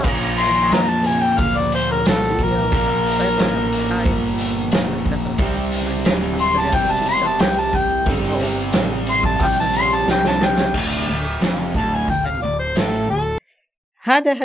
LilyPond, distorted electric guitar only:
\new Staff \with { instrumentName = "Distorted electric guitar" } { \clef bass \time 4/4 \key d \minor \tempo 4 = 90 <bes, f bes>1 | <bes, f bes>1 | <c g c'>1 | <c g c'>1 |
d,8 d,8 f,8 d,8 d,8 d,8 a,8 d,8 | }